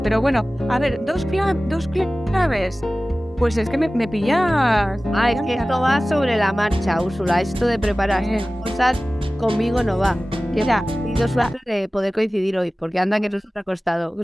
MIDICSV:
0, 0, Header, 1, 5, 480
1, 0, Start_track
1, 0, Key_signature, -2, "minor"
1, 0, Tempo, 555042
1, 41, Time_signature, 4, 2, 24, 8
1, 9976, End_track
2, 0, Start_track
2, 0, Title_t, "Vibraphone"
2, 0, Program_c, 0, 11
2, 0, Control_c, 0, 64, 127
2, 50, Control_c, 0, 64, 0
2, 196, Control_c, 0, 64, 127
2, 523, Note_on_c, 0, 73, 43
2, 1011, Control_c, 0, 64, 0
2, 1153, Note_off_c, 0, 73, 0
2, 4052, Control_c, 0, 64, 127
2, 4360, Note_on_c, 0, 77, 41
2, 4523, Note_on_c, 0, 80, 40
2, 4992, Note_off_c, 0, 77, 0
2, 5133, Note_off_c, 0, 80, 0
2, 5814, Control_c, 0, 64, 0
2, 5983, Control_c, 0, 64, 127
2, 7002, Note_on_c, 0, 81, 34
2, 7634, Note_off_c, 0, 81, 0
2, 7733, Control_c, 0, 64, 0
2, 8838, Control_c, 0, 64, 127
2, 9163, Note_on_c, 0, 81, 51
2, 9654, Control_c, 0, 64, 0
2, 9796, Note_off_c, 0, 81, 0
2, 9834, Control_c, 0, 64, 127
2, 9976, End_track
3, 0, Start_track
3, 0, Title_t, "Nylon-string guitar"
3, 0, Program_c, 1, 24
3, 0, Note_on_c, 1, 56, 56
3, 0, Note_on_c, 1, 61, 56
3, 0, Note_on_c, 1, 65, 63
3, 41, Note_on_c, 1, 46, 51
3, 479, Note_off_c, 1, 56, 0
3, 480, Note_off_c, 1, 61, 0
3, 482, Note_off_c, 1, 65, 0
3, 515, Note_on_c, 1, 56, 53
3, 520, Note_on_c, 1, 61, 53
3, 521, Note_on_c, 1, 65, 60
3, 977, Note_off_c, 1, 46, 0
3, 979, Note_off_c, 1, 56, 0
3, 981, Note_off_c, 1, 61, 0
3, 982, Note_off_c, 1, 65, 0
3, 998, Note_on_c, 1, 51, 48
3, 1000, Note_on_c, 1, 55, 49
3, 1004, Note_on_c, 1, 61, 44
3, 1007, Note_on_c, 1, 64, 48
3, 1141, Note_off_c, 1, 55, 0
3, 1141, Note_off_c, 1, 61, 0
3, 1145, Note_off_c, 1, 64, 0
3, 1238, Note_on_c, 1, 55, 56
3, 1244, Note_on_c, 1, 61, 57
3, 1247, Note_on_c, 1, 64, 55
3, 1682, Note_off_c, 1, 55, 0
3, 1683, Note_off_c, 1, 61, 0
3, 1685, Note_off_c, 1, 64, 0
3, 1717, Note_on_c, 1, 60, 58
3, 1722, Note_on_c, 1, 65, 53
3, 1725, Note_on_c, 1, 70, 59
3, 1936, Note_off_c, 1, 51, 0
3, 1964, Note_on_c, 1, 56, 49
3, 2401, Note_off_c, 1, 60, 0
3, 2402, Note_off_c, 1, 65, 0
3, 2405, Note_off_c, 1, 70, 0
3, 2442, Note_on_c, 1, 60, 52
3, 2446, Note_on_c, 1, 70, 54
3, 2448, Note_on_c, 1, 65, 51
3, 2898, Note_off_c, 1, 56, 0
3, 2919, Note_off_c, 1, 60, 0
3, 2920, Note_off_c, 1, 65, 0
3, 2921, Note_off_c, 1, 70, 0
3, 2923, Note_on_c, 1, 51, 48
3, 3164, Note_on_c, 1, 60, 52
3, 3167, Note_on_c, 1, 65, 58
3, 3173, Note_on_c, 1, 70, 57
3, 3604, Note_off_c, 1, 60, 0
3, 3606, Note_off_c, 1, 65, 0
3, 3608, Note_off_c, 1, 70, 0
3, 3645, Note_on_c, 1, 56, 50
3, 3651, Note_on_c, 1, 60, 59
3, 3653, Note_on_c, 1, 62, 50
3, 3858, Note_off_c, 1, 51, 0
3, 3886, Note_on_c, 1, 46, 51
3, 4325, Note_off_c, 1, 56, 0
3, 4327, Note_off_c, 1, 60, 0
3, 4328, Note_off_c, 1, 62, 0
3, 4364, Note_on_c, 1, 56, 50
3, 4369, Note_on_c, 1, 60, 44
3, 4373, Note_on_c, 1, 62, 56
3, 4820, Note_off_c, 1, 46, 0
3, 4844, Note_on_c, 1, 53, 47
3, 5044, Note_off_c, 1, 56, 0
3, 5047, Note_off_c, 1, 60, 0
3, 5048, Note_off_c, 1, 62, 0
3, 5080, Note_on_c, 1, 56, 54
3, 5086, Note_on_c, 1, 60, 57
3, 5090, Note_on_c, 1, 62, 55
3, 5762, Note_off_c, 1, 56, 0
3, 5765, Note_off_c, 1, 60, 0
3, 5767, Note_off_c, 1, 62, 0
3, 5779, Note_off_c, 1, 53, 0
3, 5797, Note_on_c, 1, 51, 52
3, 5797, Note_on_c, 1, 55, 52
3, 5801, Note_on_c, 1, 60, 49
3, 5805, Note_on_c, 1, 65, 54
3, 6240, Note_off_c, 1, 55, 0
3, 6244, Note_off_c, 1, 60, 0
3, 6244, Note_off_c, 1, 65, 0
3, 6280, Note_on_c, 1, 55, 45
3, 6286, Note_on_c, 1, 60, 51
3, 6288, Note_on_c, 1, 65, 50
3, 6736, Note_off_c, 1, 51, 0
3, 6765, Note_on_c, 1, 46, 49
3, 6963, Note_off_c, 1, 55, 0
3, 6965, Note_off_c, 1, 60, 0
3, 6967, Note_off_c, 1, 65, 0
3, 7003, Note_on_c, 1, 55, 59
3, 7008, Note_on_c, 1, 60, 52
3, 7012, Note_on_c, 1, 65, 52
3, 7445, Note_off_c, 1, 55, 0
3, 7447, Note_off_c, 1, 60, 0
3, 7449, Note_off_c, 1, 65, 0
3, 7487, Note_on_c, 1, 57, 58
3, 7488, Note_on_c, 1, 60, 54
3, 7492, Note_on_c, 1, 65, 58
3, 7700, Note_off_c, 1, 46, 0
3, 7725, Note_on_c, 1, 50, 47
3, 8167, Note_off_c, 1, 57, 0
3, 8167, Note_off_c, 1, 60, 0
3, 8169, Note_off_c, 1, 65, 0
3, 8206, Note_on_c, 1, 57, 49
3, 8211, Note_on_c, 1, 60, 47
3, 8215, Note_on_c, 1, 65, 62
3, 8661, Note_off_c, 1, 50, 0
3, 8666, Note_off_c, 1, 57, 0
3, 8668, Note_off_c, 1, 60, 0
3, 8670, Note_off_c, 1, 65, 0
3, 8683, Note_on_c, 1, 53, 51
3, 8685, Note_on_c, 1, 43, 53
3, 8690, Note_on_c, 1, 59, 53
3, 8692, Note_on_c, 1, 64, 56
3, 8824, Note_off_c, 1, 53, 0
3, 8827, Note_off_c, 1, 59, 0
3, 8828, Note_off_c, 1, 64, 0
3, 8925, Note_on_c, 1, 53, 59
3, 8932, Note_on_c, 1, 59, 57
3, 8932, Note_on_c, 1, 64, 59
3, 9367, Note_off_c, 1, 53, 0
3, 9368, Note_off_c, 1, 59, 0
3, 9370, Note_off_c, 1, 64, 0
3, 9401, Note_on_c, 1, 52, 54
3, 9408, Note_on_c, 1, 59, 61
3, 9408, Note_on_c, 1, 62, 62
3, 9622, Note_off_c, 1, 43, 0
3, 9649, Note_on_c, 1, 48, 52
3, 9976, Note_off_c, 1, 48, 0
3, 9976, Note_off_c, 1, 52, 0
3, 9976, Note_off_c, 1, 59, 0
3, 9976, Note_off_c, 1, 62, 0
3, 9976, End_track
4, 0, Start_track
4, 0, Title_t, "Upright bass"
4, 0, Program_c, 2, 32
4, 38, Note_on_c, 2, 34, 99
4, 262, Note_off_c, 2, 34, 0
4, 278, Note_on_c, 2, 34, 80
4, 725, Note_off_c, 2, 34, 0
4, 758, Note_on_c, 2, 41, 80
4, 983, Note_off_c, 2, 41, 0
4, 997, Note_on_c, 2, 39, 95
4, 1924, Note_off_c, 2, 39, 0
4, 1960, Note_on_c, 2, 32, 100
4, 2183, Note_off_c, 2, 32, 0
4, 2202, Note_on_c, 2, 32, 79
4, 2648, Note_off_c, 2, 32, 0
4, 2679, Note_on_c, 2, 39, 79
4, 2903, Note_off_c, 2, 39, 0
4, 2918, Note_on_c, 2, 39, 83
4, 3845, Note_off_c, 2, 39, 0
4, 3876, Note_on_c, 2, 34, 96
4, 4101, Note_off_c, 2, 34, 0
4, 4121, Note_on_c, 2, 34, 81
4, 4567, Note_off_c, 2, 34, 0
4, 4599, Note_on_c, 2, 41, 75
4, 4823, Note_off_c, 2, 41, 0
4, 4839, Note_on_c, 2, 41, 92
4, 5766, Note_off_c, 2, 41, 0
4, 5805, Note_on_c, 2, 39, 95
4, 6027, Note_off_c, 2, 39, 0
4, 6039, Note_on_c, 2, 39, 71
4, 6487, Note_off_c, 2, 39, 0
4, 6526, Note_on_c, 2, 34, 78
4, 6747, Note_off_c, 2, 34, 0
4, 6766, Note_on_c, 2, 34, 81
4, 7690, Note_off_c, 2, 34, 0
4, 7724, Note_on_c, 2, 38, 90
4, 7947, Note_off_c, 2, 38, 0
4, 7965, Note_on_c, 2, 38, 77
4, 8411, Note_off_c, 2, 38, 0
4, 8443, Note_on_c, 2, 33, 80
4, 8666, Note_off_c, 2, 33, 0
4, 8683, Note_on_c, 2, 31, 82
4, 9610, Note_off_c, 2, 31, 0
4, 9646, Note_on_c, 2, 36, 109
4, 9869, Note_off_c, 2, 36, 0
4, 9882, Note_on_c, 2, 36, 86
4, 9976, Note_off_c, 2, 36, 0
4, 9976, End_track
5, 0, Start_track
5, 0, Title_t, "Drums"
5, 5805, Note_on_c, 9, 36, 51
5, 5805, Note_on_c, 9, 82, 64
5, 5808, Note_on_c, 9, 37, 54
5, 5808, Note_on_c, 9, 38, 24
5, 5891, Note_off_c, 9, 82, 0
5, 5892, Note_off_c, 9, 36, 0
5, 5895, Note_off_c, 9, 37, 0
5, 5895, Note_off_c, 9, 38, 0
5, 6046, Note_on_c, 9, 38, 20
5, 6046, Note_on_c, 9, 82, 24
5, 6132, Note_off_c, 9, 38, 0
5, 6133, Note_off_c, 9, 82, 0
5, 6286, Note_on_c, 9, 38, 22
5, 6288, Note_on_c, 9, 82, 52
5, 6372, Note_off_c, 9, 38, 0
5, 6375, Note_off_c, 9, 82, 0
5, 6526, Note_on_c, 9, 36, 20
5, 6530, Note_on_c, 9, 38, 21
5, 6530, Note_on_c, 9, 82, 53
5, 6613, Note_off_c, 9, 36, 0
5, 6616, Note_off_c, 9, 38, 0
5, 6617, Note_off_c, 9, 82, 0
5, 6766, Note_on_c, 9, 36, 46
5, 6766, Note_on_c, 9, 37, 48
5, 6766, Note_on_c, 9, 38, 20
5, 6771, Note_on_c, 9, 82, 52
5, 6852, Note_off_c, 9, 36, 0
5, 6853, Note_off_c, 9, 37, 0
5, 6853, Note_off_c, 9, 38, 0
5, 6858, Note_off_c, 9, 82, 0
5, 7007, Note_on_c, 9, 38, 23
5, 7011, Note_on_c, 9, 82, 24
5, 7094, Note_off_c, 9, 38, 0
5, 7097, Note_off_c, 9, 82, 0
5, 7248, Note_on_c, 9, 82, 44
5, 7249, Note_on_c, 9, 38, 22
5, 7334, Note_off_c, 9, 82, 0
5, 7335, Note_off_c, 9, 38, 0
5, 7486, Note_on_c, 9, 36, 22
5, 7487, Note_on_c, 9, 82, 54
5, 7489, Note_on_c, 9, 37, 56
5, 7489, Note_on_c, 9, 38, 24
5, 7573, Note_off_c, 9, 36, 0
5, 7574, Note_off_c, 9, 82, 0
5, 7575, Note_off_c, 9, 37, 0
5, 7575, Note_off_c, 9, 38, 0
5, 7726, Note_on_c, 9, 36, 55
5, 7726, Note_on_c, 9, 38, 20
5, 7728, Note_on_c, 9, 82, 63
5, 7812, Note_off_c, 9, 36, 0
5, 7813, Note_off_c, 9, 38, 0
5, 7814, Note_off_c, 9, 82, 0
5, 7964, Note_on_c, 9, 38, 23
5, 7971, Note_on_c, 9, 82, 23
5, 8050, Note_off_c, 9, 38, 0
5, 8058, Note_off_c, 9, 82, 0
5, 8202, Note_on_c, 9, 37, 57
5, 8202, Note_on_c, 9, 38, 23
5, 8288, Note_off_c, 9, 37, 0
5, 8288, Note_off_c, 9, 38, 0
5, 8442, Note_on_c, 9, 38, 21
5, 8444, Note_on_c, 9, 36, 21
5, 8452, Note_on_c, 9, 82, 54
5, 8529, Note_off_c, 9, 38, 0
5, 8530, Note_off_c, 9, 36, 0
5, 8538, Note_off_c, 9, 82, 0
5, 8680, Note_on_c, 9, 38, 20
5, 8684, Note_on_c, 9, 36, 45
5, 8691, Note_on_c, 9, 82, 55
5, 8767, Note_off_c, 9, 38, 0
5, 8770, Note_off_c, 9, 36, 0
5, 8777, Note_off_c, 9, 82, 0
5, 8922, Note_on_c, 9, 37, 56
5, 8922, Note_on_c, 9, 38, 23
5, 8932, Note_on_c, 9, 82, 22
5, 9008, Note_off_c, 9, 37, 0
5, 9008, Note_off_c, 9, 38, 0
5, 9018, Note_off_c, 9, 82, 0
5, 9165, Note_on_c, 9, 38, 25
5, 9252, Note_off_c, 9, 38, 0
5, 9407, Note_on_c, 9, 36, 24
5, 9409, Note_on_c, 9, 38, 22
5, 9409, Note_on_c, 9, 82, 56
5, 9493, Note_off_c, 9, 36, 0
5, 9495, Note_off_c, 9, 82, 0
5, 9496, Note_off_c, 9, 38, 0
5, 9647, Note_on_c, 9, 36, 54
5, 9648, Note_on_c, 9, 37, 56
5, 9648, Note_on_c, 9, 38, 21
5, 9649, Note_on_c, 9, 82, 69
5, 9733, Note_off_c, 9, 36, 0
5, 9734, Note_off_c, 9, 37, 0
5, 9734, Note_off_c, 9, 38, 0
5, 9735, Note_off_c, 9, 82, 0
5, 9887, Note_on_c, 9, 38, 23
5, 9887, Note_on_c, 9, 82, 22
5, 9973, Note_off_c, 9, 38, 0
5, 9973, Note_off_c, 9, 82, 0
5, 9976, End_track
0, 0, End_of_file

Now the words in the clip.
Pero bueno, a ver, dos, dos claves. Pues es que me, me pillas. Ah, es que esto va sobre la marcha, Úrsula. Esto de Bien. las cosas conmigo no va. Que Mira, hemos tenido suerte de poder coincidir hoy, porque anda que nos ha costado.